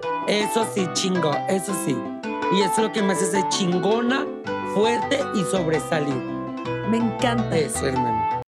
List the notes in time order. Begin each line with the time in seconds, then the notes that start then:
0.03 E3 D4 B4
0.21 D4 E4 G4
0.39 C4 D4 E4 G4 A4
0.60 B2 B3 G4
0.78 G3 B3 D4 E4 F#4
0.95 D4 E4 G4
1.14 C3 G3 E4
1.33 C4 E4 G4
1.50 C4 E4 G4
1.69 G3 E4 C5
1.87 C4 E4 G4
2.04 C4 E4 G4
2.23 A3 D4 B4
2.41 D4 G4 A4 B4
2.59 C4 D4 G4 A4
2.77 E3 D4 G4
2.96 G3 D4 E4 G4 A4
3.15 D4 G4 A4
3.34 D3 F#3 D4
3.51 A3 C4 D4 F#4
3.70 A3 C4 D4 F#4
3.88 A3 F#4 C5
4.07 C4 D4 F#4
4.26 C4 D4 F#4
4.44 G1 G3 D4 B4
4.62 F#4 G4 B4
4.82 G1 C4 F#4 G4 A4 B4
5.00 G1 D3 B3 G4
5.19 G3 B3 F#4 B4
5.37 F#4 G4 B4
5.55 C2 C3 G3 E4
5.73 C3 B3 E4 G4
5.92 C2 B3 C4 E4
6.11 C2 G3 E4 C5
6.27 B3 C4 E4
6.47 B3 C4 E4
6.57 E4 C5
6.65 B1 B2 E4 B4
6.83 A3 B3 E4
7.00 B1 A3 B3 C4 E4 A4
7.19 B1 B2 B3 G4
7.37 A3 B3 D#4 F#4
7.56 A3 B3 D#4
7.74 E2 E3 B3 G4
7.90 D4 E4 G4
7.96 A4
8.11 E2 D4 E4 G4
8.29 E2 B2 B3 G4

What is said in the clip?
Eso sí, chingo, eso sí. Y eso es lo que me hace ser chingona, fuerte y sobresalir. Me encanta Eso, hermana.